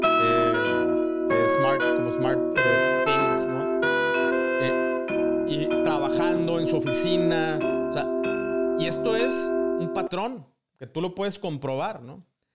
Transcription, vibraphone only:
0.02 B3 E4 F#4 E5
0.65 B3 E4 F#4 D#5
1.81 B3 E4 F#4 D#5
2.56 C4 F4 G4 E5
3.19 C4 F4 G4 E5
4.14 C4 F4 G4 E5
5.08 B3 E4 F#4 D#5
5.70 B3 E4 F#4 D#5
6.86 B3 E4 F#4 D#5
7.61 C4 F4 G4 E5
8.24 C4 F4 G4 E5
9.19 C4 F4 G4 E5

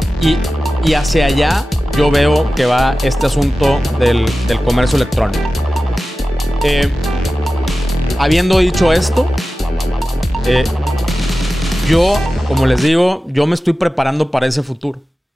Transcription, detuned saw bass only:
0.02 F1
0.87 E1
1.93 E1
3.42 F1
4.27 B1
4.81 G1
4.91 B1
5.34 E1
6.83 F1
7.68 E1
8.74 E1
10.23 F1
11.08 E1
11.72 E1
12.14 E1

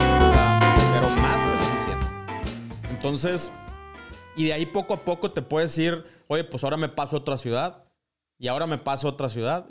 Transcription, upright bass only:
Already playing: C2
0.20 D2
0.34 A2
0.76 C3
1.04 B2
1.18 C2
1.46 E2
1.60 A#1
1.87 C2
2.02 G2
2.43 A#2
2.71 A1
2.85 G1
3.13 B1
3.27 F1
3.53 G1
3.68 D2
4.10 F2
4.38 E2
4.51 D2
4.79 F#2
4.93 C2
5.21 D2
5.34 A2
5.76 C3
6.04 B2

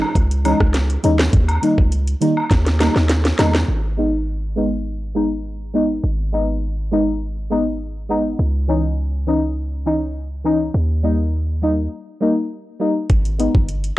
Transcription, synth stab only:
0.44 E3 G#3 C#4 D#4
1.03 E3 G#3 C#4 D#4
1.62 D#3 G3 A#3 D#4
2.21 D#3 G3 A#3 D#4
2.80 D#3 G3 A#3 D#4
3.38 D#3 G3 A#3 D#4
3.97 G#3 B3 D#4
4.56 G#3 B3 D#4
5.15 G#3 B3 D#4
5.74 G#3 B3 D#4
6.33 G#3 B3 D#4
6.91 G#3 B3 D#4
7.50 G#3 B3 D#4
8.09 G#3 B3 D#4
8.68 E3 C#4 D#4
9.27 E3 C#4 D#4
9.86 E3 C#4 D#4
10.44 E3 C#4 D#4
11.03 G3 A#3 D#4
11.62 G3 A#3 D#4
12.20 G3 A#3 D#4
12.79 G3 A#3 D#4
13.38 G#3 B3 D#4

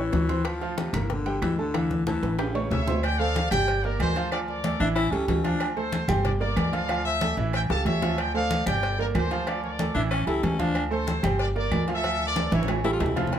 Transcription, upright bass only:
0.13 D2
0.93 G1
1.42 D2
2.22 A1
2.71 D2
3.51 G1
3.99 D2
4.80 A1
5.12 C#2
5.28 D2
6.08 G1
6.56 D2
7.37 A1
7.70 C#2
7.85 D2
8.66 G1
9.15 D2
9.95 A1
10.27 C#2
10.43 D2
11.23 G1
11.71 D2
12.52 A1
13.00 D2

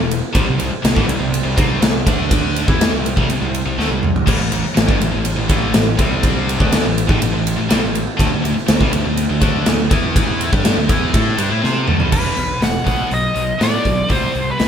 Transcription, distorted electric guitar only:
Already playing: E2 B2
0.33 C3 G3
0.47 C3 G3
0.58 C3 G3
0.70 muted distorted electric guitar stroke
0.82 C3 G3
0.95 A2 E3
1.07 C3 G3
1.19 C3 G3
1.44 C3 G3
1.56 C3 G3 C4
1.81 C3 G3
2.06 D3 A3 D4
2.67 E3 B3 E4
2.91 C3 G3
3.16 C3 G3
3.29 C3 G3
3.41 C3 G3
3.66 C3 G3
3.78 D3 A3
3.90 C3 G3
4.26 A2 E3
4.38 A2 E3
4.51 A2 E3
4.63 muted distorted electric guitar stroke
4.75 A2 E3
4.87 G2 D3
4.99 A2 E3
5.12 A2 E3
5.36 A2 E3
5.49 A2 E3 A3
5.73 A2 E3
5.97 C3 G3 C4
6.59 D3 A3 D4
6.83 A2 E3
7.07 A2 E3
7.21 A2 E3
7.33 A2 E3
7.57 A2 E3
7.69 C3 G3
7.81 A2 E3
8.17 D3 A3
8.30 D3 A3
8.43 D3 A3
8.54 muted distorted electric guitar stroke
8.67 D3 A3
8.80 C3 G3
8.92 D3 A3
9.04 D3 A3
9.29 D3 A3
9.40 D3 A3 D4
9.65 D3 A3
9.90 E3 B3 E4
10.51 G3 D4 G4
10.76 D3 A3
10.88 E3 B3 E4
11.13 A3 E4 A4
11.38 G3 D4
11.49 A3 E4
11.61 C4 G4 C5
11.86 D3 A3
11.98 C3 G3
12.10 E2 B2 E3
12.36 E2 B2
12.60 E2 B2
12.84 B2 F#3 B3
13.09 B2 F#3
13.34 B2 F#3
13.59 B2 F#3 B3
13.84 B2 F#3
14.09 C3 G3 C4
14.33 C3 G3
14.58 C3 G3

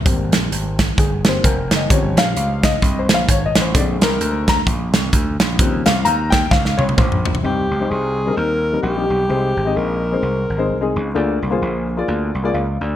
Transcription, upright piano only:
Already playing: A#4
0.05 G3 A#3 C4
0.99 G#4
1.24 G3 A#3 C4
1.29 C5
1.44 A#4
1.76 D#5
1.90 C#3 F3 G3 C4 C#5
2.18 F5
2.64 D#5
2.99 C5
3.14 F5
3.30 C#5
3.46 D#5
3.61 C5
3.74 D3 G#3 C4 D5
4.03 A#4
4.49 A#5
5.59 C#3 F3 G3 C4
5.86 F5
6.05 A#5
6.30 G5
6.51 F5
6.77 C#5
6.97 C5
7.43 C3 G3 C4 D#4 C5
7.80 G3 C4 D#4 C5
8.26 G3 C4 D4 A#4
8.33 D#4
8.72 G3 C4 D#4 A#4
8.95 G3 C4 D#4 G4
9.29 C3 G#3 C4 D#4 C5
9.65 G#3 C4 D#4 D#5
10.12 G#3 C4 D#4 C5
10.58 G#3 C4 D#4 C5
10.81 G#3 C4 D#4 G#4
11.14 D3 A#3 F4 G#4 D5
11.50 A#3 F4 G#4 C5
11.97 A#3 F4 G#4 D5
12.43 A#3 F4 G#4 D5
12.54 F5
12.81 D5

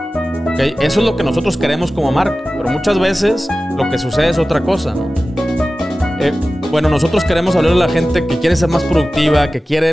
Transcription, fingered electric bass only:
0.14 E2
0.77 B1
0.98 B1
1.82 C#2
2.45 G#1
2.66 G#1
3.50 F#2
4.13 C#2
4.33 C#2
4.55 E2
4.75 D#2
4.97 C#2
5.17 B1
5.80 F#2
6.00 F#2
6.84 E2
7.47 B1
7.68 B1
8.52 C#2
9.14 G#1
9.35 G#1

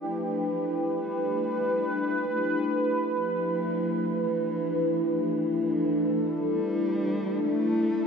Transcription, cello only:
Already playing: F3
1.03 G3
2.27 A3
2.36 G3
2.44 F3
2.54 G3
3.16 F3
4.23 E3
5.03 F3
5.29 E3
6.38 G3
7.45 A3

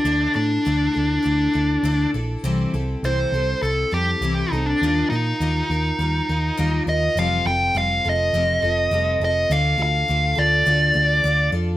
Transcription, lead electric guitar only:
Already playing: D4
0.36 D4
3.05 C5
3.63 A4
3.94 G4
4.51 D#4
4.66 D4
5.10 D#4
6.89 D#5
7.19 F5
7.47 G5
7.78 F5
8.09 D#5
9.25 D#5
9.52 F5
9.82 F5
10.39 D5

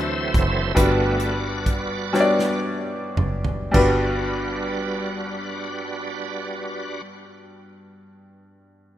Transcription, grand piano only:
Already playing: D3 A3 C4 D4 F#4 C5
0.75 G2 G3 B3 D4 F#4 B4
2.13 G3 B3 D4 F#4 C#5
2.20 D5
3.71 G2 G3 B3 D4 F#4
3.76 B4

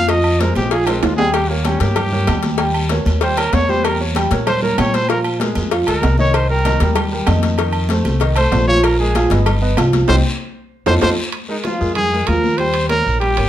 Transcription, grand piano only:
0.09 F3 F4 F5
0.40 G#3 G#4 C5
0.71 F3 F4 F5
0.87 G#3 G#4 A#4
1.19 G3 G4 G5
1.50 A#3 A#4 C#5
1.65 G3 G4 G5
1.81 A#3 A#4 C#5
2.12 A#3 A#4 C#5
2.28 G3 G4 G5
2.59 G3 G4 G5
2.91 A#3 A#4 C#5
3.22 G3 G4 G5
3.38 A#3 A#4 C#5
3.69 G3 G4 G5
4.00 A#3 A#4 C#5
4.16 G3 G4 G5
4.32 A#3 A#4 C#5
4.62 A#3 A#4 C#5
4.79 G3 G4 G5
5.09 F3 F4 F5
5.41 G#3 G#4 A#4
5.71 F3 F4 F5
5.87 G#3 G#4 A#4
6.19 D#3 D#4 D#5
6.50 G3 G4 A#4
6.66 D#3 D#4 D#5
6.81 G3 G4 A#4
7.12 G3 G4 A#4
7.28 D#3 D#4 D#5
7.59 D#3 D#4 D#5
7.90 A3 A4 C5
8.21 D#3 D#4 D#5
8.37 A3 A4 C5
8.68 F3 F4 F5
9.00 G#3 G#4 A#4
9.16 F3 F4 F5
9.31 B3 B4 D#5
9.62 B3 B4 D#5
9.78 F3 F4 F5
10.09 C4 D#4 G4
10.86 D#4 F4 A4
11.02 D#4 F4 A4
11.48 G#3 G#4 A#4
11.65 F3 F4 F5
11.80 G#3 G#4 A#4
12.13 G#3 G#4 A#4
12.27 F3 F4 F5
12.60 G3 G4 G5
12.90 A#3 A#4 C#5
13.22 G3 G4 G5
13.37 A#3 A#4 C#5

